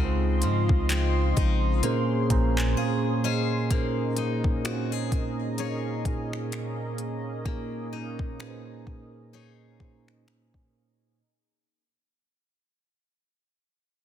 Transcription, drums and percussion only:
0.42 closed hi-hat
0.69 kick
0.90 clap, closed hi-hat
1.37 kick, closed hi-hat
1.83 closed hi-hat
2.30 kick, closed hi-hat
2.58 clap
3.71 kick, closed hi-hat
4.17 closed hi-hat
4.44 kick
4.65 finger snap, closed hi-hat
5.12 kick, closed hi-hat
5.58 closed hi-hat
6.05 kick, closed hi-hat
6.33 finger snap
6.52 finger snap, closed hi-hat
6.98 closed hi-hat
7.46 kick
8.19 kick
8.40 finger snap
8.87 kick
9.80 kick
10.08 finger snap
10.28 finger snap
10.54 kick

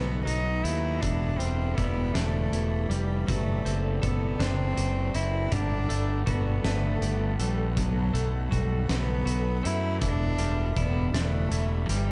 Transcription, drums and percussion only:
0.27 closed hi-hat
0.65 closed hi-hat
1.03 kick, closed hi-hat
1.40 closed hi-hat
1.78 kick, closed hi-hat
2.15 snare, closed hi-hat
2.53 closed hi-hat
2.91 closed hi-hat
3.28 kick, closed hi-hat
3.66 closed hi-hat
4.03 kick, closed hi-hat
4.40 snare, closed hi-hat
4.77 closed hi-hat
5.15 closed hi-hat
5.52 kick, closed hi-hat
5.90 closed hi-hat
6.27 kick, closed hi-hat
6.65 snare, closed hi-hat
7.02 closed hi-hat
7.40 closed hi-hat
7.77 kick, closed hi-hat
8.15 closed hi-hat
8.52 kick, closed hi-hat
8.89 snare, closed hi-hat
9.27 closed hi-hat
9.65 closed hi-hat
10.01 kick, closed hi-hat
10.38 closed hi-hat
10.76 kick, closed hi-hat
11.14 snare, closed hi-hat
11.52 closed hi-hat
11.89 closed hi-hat

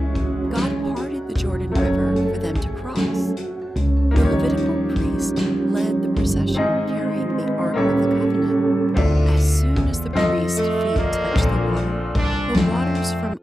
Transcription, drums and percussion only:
0.15 kick, closed hi-hat
0.55 snare, closed hi-hat
0.96 closed hi-hat
1.36 kick, closed hi-hat
1.75 kick, closed hi-hat
2.16 closed hi-hat
2.56 kick, closed hi-hat
2.95 snare, closed hi-hat
3.37 closed hi-hat
3.76 closed hi-hat
4.16 kick, closed hi-hat
4.57 closed hi-hat
4.96 kick, closed hi-hat
5.36 snare, closed hi-hat
5.77 closed hi-hat
6.17 kick, closed hi-hat
8.97 kick, crash
9.37 closed hi-hat
9.76 kick, closed hi-hat
10.16 snare, closed hi-hat
10.57 closed hi-hat
10.96 kick, closed hi-hat
11.36 kick, closed hi-hat
11.76 closed hi-hat
12.15 kick, closed hi-hat
12.55 snare, closed hi-hat
12.95 closed hi-hat

